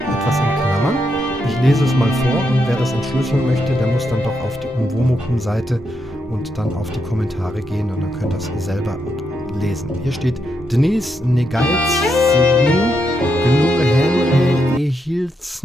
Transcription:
<<
  \new Staff \with { instrumentName = "String section" } { \time 3/4 \key ees \major \tempo 4 = 110 << { d''2. | e''2.~ | e''2. | r2. |
r2. | r2. | r2. | f''2.~ |
f''2. | } \\ { <bes g'>2. | <c' g'>2.~ | <c' g'>2. | r2. |
r2. | r2. | r2. | <bes g'>2. |
<c' f'>2. | } >> }
  \new Staff \with { instrumentName = "Violin" } { \time 3/4 \key ees \major d'4 bes'4 g'8 f'8 | g'2 e'4 | c''2~ c''8 r8 | r2. |
r2. | r2. | r2. | g'4 c''4 bes'4 |
aes'2~ aes'8 r8 | }
  \new Staff \with { instrumentName = "Felt piano" } { \time 3/4 \key ees \major \tuplet 3/2 { <g, bes>8 d8 g'8 d''8 bes'8 g''8 bes'8 g'8 bes8 } | \tuplet 3/2 { c,8 c'8 g'8 e''8 c''8 g''8 c''8 g'8 c'8 } | \tuplet 3/2 { c,8 g,8 g'8 e''8 c''8 g''8 c''8 g'8 c'8 } | f,8 g'8 f'8 g'8 ees'8 ees8 |
f,8 g'8 f'8 g'8 ees'8 ees8 | f,8 g'8 f'8 g'8 ees'8 ees8 | f,8 g'8 f'8 g'8 ees'8 ees8 | ees,16 f''16 f'16 ees'8 f''16 f'16 ees'16 bes,16 f''16 f'16 ees'16 |
f,16 c''16 f'16 c'8 c''16 f'16 c'16 c16 c''16 f'16 c'16 | }
  \new Staff \with { instrumentName = "Cello" } { \clef bass \time 3/4 \key ees \major g'4. d'4 g8 | bes4. aes8 g4 | f4 e4. r8 | bes,16 d16 ees16 g16 ees16 d16 bes,16 d16 ees16 g16 ees16 d16 |
bes,16 d16 ees16 g16 ees16 d16 bes,16 d16 ees16 g16 ees16 d16 | bes,16 d16 ees16 g16 ees16 d16 bes,16 d16 ees16 g16 ees16 d16 | bes,16 d16 ees16 g16 ees16 d16 bes,16 d16 ees16 g16 ees16 d16 | r4 g'4 f'8 ees'8 |
d'8 c'8 f'8 ees'8 d'8 ees'8 | }
>>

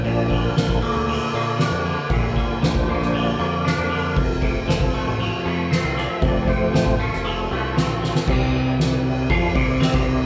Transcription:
<<
  \new Staff \with { instrumentName = "Tonewheel organ" } { \time 4/4 \key c \mixolydian \tempo 4 = 117 d''8. bes'8. a'4. g'8 r8 | a'8 bes'8 c''4 d''8. bes'8. bes'8~ | bes'4 a'8 r4. c''16 bes'16 d''16 e''16 | d''8 c''4 bes'8 a'8 g'16 f'4 r16 |
<g c' e' g'>1 | }
  \new Staff \with { instrumentName = "Tonewheel organ" } { \time 4/4 \key c \mixolydian <f bes d'>4. r2 r8 | r4 <f bes d'>4. r8 <f bes d'>8 r8 | r8 <f a c'>8 r2. | <f a c'>4. r2 r8 |
r1 | }
  \new Staff \with { instrumentName = "Clean electric guitar" } { \clef bass \time 4/4 \key c \mixolydian bes,8 d8 d8 bes8 d8 bes8 d'8 d8 | bes,8 d8 d8 bes8 d8 bes8 d'8 d8 | f,8 c8 f8 a8 f8 a8 c'8 f8 | f,8 c8 f8 a8 f8 a8 c'8 f8 |
c2 f8 c8 c'16 c8. | }
  \new Staff \with { instrumentName = "Picked electric bass" } { \clef bass \time 4/4 \key c \mixolydian bes,,4 bes,,8 r16 d,8 r16 bes,8. f,8 r16 | bes,,8 r8 d,8. bes,,8. f,8. f,8. | f,,4 f,,8 r16 a,,8 r16 f,8. c,8 r16 | f,,8 r8 a,,8. f,,8. c,8. bes,,8 r16 |
c,2 f,8 c,8 c16 c,8. | }
  \new DrumStaff \with { instrumentName = "Drums" } \drummode { \time 4/4 cymr8 <bd cymr>8 <cymr sn>16 bd16 cymr8 cymr8 cymr8 <cymr sn>8 cymr8 | <bd cymr>8 <bd cymr>8 <cymr sn>16 bd16 cymr16 sn16 cymr8 cymr8 <cymr sn>8 cymr8 | <bd cymr>8 <bd cymr>8 <cymr sn>16 bd16 cymr8 cymr8 cymr8 <cymr sn>16 sn16 <cymr sn>8 | <bd cymr>8 <bd cymr>8 <cymr sn>16 bd16 cymr16 sn16 cymr8 cymr8 <cymr sn>8 sn16 sn16 |
<cymc bd>8 cymr8 <cymr sn>8 cymr8 <bd cymr>8 <bd cymr>8 <cymr sn>16 <bd sn>16 cymr8 | }
>>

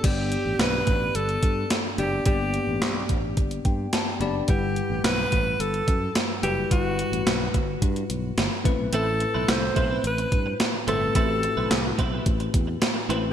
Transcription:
<<
  \new Staff \with { instrumentName = "Alto saxophone" } { \time 4/4 \key g \major \tempo 4 = 108 g'4 b'4 a'4 r8 g'8 | g'4. r2 r8 | g'4 b'4 a'4 r8 g'8 | fis'4. r2 r8 |
a'4 c''4 b'4 r8 a'8 | a'4. r2 r8 | }
  \new Staff \with { instrumentName = "Tine electric piano" } { \time 4/4 \key g \major <b d' g' d''>2 r4. <b d' g' d''>8 | <bes b d' g' d''>2 r8 g''8 a''8 <b d' g' d'' b''>8 | <g e' b' fis''>2 r4. <g e' fis' b'>8 | <g e' fis' b'>2 r4. <a c' e' b'>8~ |
<a c' e' b'>4. r2 <a c' e' b'>8 | <a c' e' fis' g'>2 r4. <a c' e' b'>8 | }
  \new Staff \with { instrumentName = "Tine electric piano" } { \clef bass \time 4/4 \key g \major g,4. r2 r8 | g,4. r2 r8 | g,4. r2 r8 | g,4. r2 a,8~ |
a,4 r2 r8 a,8~ | a,4 r2. | }
  \new Staff \with { instrumentName = "Clean electric guitar" } { \time 4/4 \key g \major r1 | r1 | r1 | r1 |
<a c' e' b'>16 r8 <a c' e' b'>16 r8 <a c' e' b'>16 <a c' e' b'>16 r4. <a c' e' b'>16 r16 | <a c' e' b'>16 r8 <a c' e' b'>16 r8 <a c' e' b'>16 <a c' e' b'>16 r4. <a c' e' b'>16 r16 | }
  \new Staff \with { instrumentName = "Fingered electric bass" } { \clef bass \time 4/4 \key g \major g,,8. a,,16 b,,8 a,,8 g,,8 g,8 r8 fis,,8 | g,,8. a,,16 b,,8 a,,8 g,,8 g,8 r8 fis,,8 | g,,8. a,,16 b,,8 a,,8 g,,8 fis,8 r8 fis,,8 | g,,8. a,,16 b,,8 g,,8 g,8 b,,8 g,,16 r16 a,,16 b,,16 |
a,,8. b,,16 c,8 b,,8 a,,8 g,8 r8 g,,8 | a,,8. b,,16 c,8 b,,8 a,,8 e,8 r8 a,,8 | }
  \new DrumStaff \with { instrumentName = "Drums" } \drummode { \time 4/4 <cymc hh bd>8 hh8 <hh sn>8 <hh bd>8 hh16 hh16 <hh bd>8 <hh sn>8 hh8 | <hh bd>8 hh8 <hh sn>8 <hh bd>8 <hh bd>16 hh16 <hh bd>8 <hh sn>8 hh8 | <hh bd>8 hh8 <hh sn>8 <hh bd>8 hh16 hh16 <hh bd>8 <hh sn>8 hh8 | <hh bd>8 hh16 hh16 <hh sn>8 <hh bd>8 <hh bd>16 hh16 hh8 <hh sn>8 <hh bd>8 |
hh8 hh8 <hh sn>8 <hh bd>8 hh16 hh16 <hh bd>8 <hh sn>8 hh8 | <hh bd>8 hh8 <hh sn>8 <hh bd>8 <hh bd>16 hh16 <hh bd>8 <hh sn>8 hh8 | }
>>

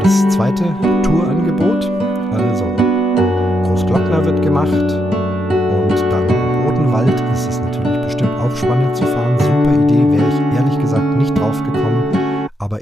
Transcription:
\new Staff \with { instrumentName = "Steel-string acoustic guitar" } { \time 4/4 \key d \major \tempo 4 = 77 <g fis'>4 <b d' fis'>4 d'8 b8 fis'8 <b d' fis'>8 | <fis, fis'>4 <a d' fis'>4 d'8 a8 fis'8 <a d' fis'>8 | <b, fis'>4 <a d' fis'>4 d'8 a8 fis'8 <a d' fis'>8 | <d fis'>4 <a cis' fis'>4 cis'8 a8 fis'8 <a cis' fis'>8 | }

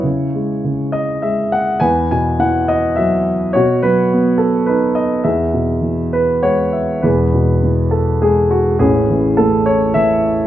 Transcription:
<<
  \new Staff \with { instrumentName = "Grand piano" } { \time 3/4 \key e \major \tempo 4 = 104 << { e'4. r4. | b'4. r4. | fis'4. r4. | gis'2 fis''8 e''8 |
gis'4. r4. | cis'4. r4. | } \\ { cis''4. dis''8 e''8 fis''8 | gis''8 gis''8 fis''8 dis''8 e''4 | cis''8 b'4 a'8 b'8 dis''8 | e''4. b'8 cis''4 |
b'4 r8 a'8 gis'8 fis'8 | gis'4 a'8 cis''8 e''4 | } >> }
  \new Staff \with { instrumentName = "Grand piano" } { \clef bass \time 3/4 \key e \major cis8 gis8 cis4 gis4 | e,8 b,8 e4 fis4 | b,8 fis8 b4 dis'4 | e,8 b,8 e4 gis4 |
<e,, e,>8 b,8 e4 gis4 | <a,, a,>8 e8 a,4 e4 | }
>>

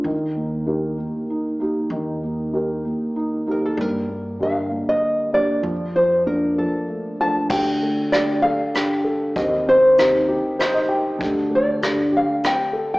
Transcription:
<<
  \new Staff \with { instrumentName = "Nylon-string guitar" } { \time 3/4 \key d \phrygian \tempo 4 = 97 r2. | r2 r8 bes'16 a'16 | bes'4 f''8. ees''8. d''8~ | d''8 c''8 bes'8 a'4 a''8 |
g''4 d''8 f''4. | ees''8 c''2 r8 | r8 d''4 f''8 g''8. g''16 | }
  \new Staff \with { instrumentName = "Grand piano" } { \time 3/4 \key d \phrygian << { r2. | r2. | r2. | r2. |
r2. | r2 c''16 ees''16 g''8 | r2. | } \\ { ees4 <ees' g' bes'>2 | ees4 <ees' g' bes'>2 | g4 <d g' bes'>2 | f4 <bes d' f'>2 |
d8 a8 g'8 a'8 g'8 a'8 | ees8 c'8 ees'8 g'8 ees'8 g'8 | d8 a8 d'8 g'4 a'8 | } >> }
  \new Staff \with { instrumentName = "Felt piano" } { \time 3/4 \key d \phrygian ees8 bes8 g'8 bes8 ees'8 <bes ees' g'>8 | ees8 bes8 g'8 bes8 ees'8 <bes ees' g'>8 | bes8 bes8 g'8 bes4 <bes d' g'>8 | f8 f8 d'8 f8 a8 <f a d'>8 |
<a g'>4 <a d' g'>4 d'4 | <c' g'>4 <c' ees' g'>4 ees'4 | <a g'>4 <a d' g'>4 c'16 r8. | }
  \new Staff \with { instrumentName = "Upright bass" } { \clef bass \time 3/4 \key d \phrygian ees,2 r4 | ees,2 r4 | g,2 r4 | f,2 r4 |
d,2 r4 | ees,2 r4 | d,2 r4 | }
  \new DrumStaff \with { instrumentName = "Drums" } \drummode { \time 3/4 r4 r4 r4 | r4 r4 r4 | r4 r4 r4 | r4 r4 r4 |
<cymc bd>4 <hh ss>4 <hh ss>4 | <hh bd>4 <hh ss>4 <hh ss>4 | <hh bd>4 <hh ss>4 <hh ss>4 | }
>>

